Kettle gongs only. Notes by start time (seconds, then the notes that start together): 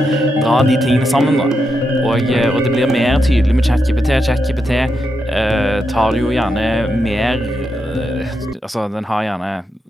Already playing: C3
0.58 C4
1.20 C#4
1.81 C3
2.43 C#4
3.04 C4
3.09 C2
3.66 C#4
4.88 C#4
5.50 C4
6.12 C#4
6.72 C3
7.33 C#4
7.94 C4